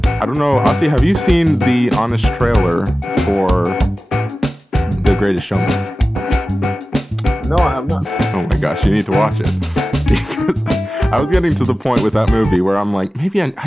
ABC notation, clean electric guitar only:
X:1
M:4/4
L:1/16
Q:1/4=96
K:Amix
V:1 name="Clean electric guitar"
[CGBf] z2 [CGBf] [CGBf] z2 [CGBf] z2 [CGBf] z3 [CGBf] z | [CGBf] z2 [CGBf] [CGBf] z2 [CGBf] z2 [CGBf] z3 [CGBf] z | [CGBf] z2 [CGBf] [CGBf] z2 [CGBf] [CGBf] z [CGBf] z3 [CGBf] z | [EA=cf] z2 [EAcf] [EAcf] z2 [EAcf] z2 [EAcf] z3 [EAcf] z |
C2 ^D2 E2 G2 z6 G A |]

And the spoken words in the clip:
I don't know, Ozzy, have you seen the honest trailer for The Greatest Showman? No, I have not. Oh my gosh, you need to watch it. Because I was getting to the point with that movie where I'm like, maybe I, I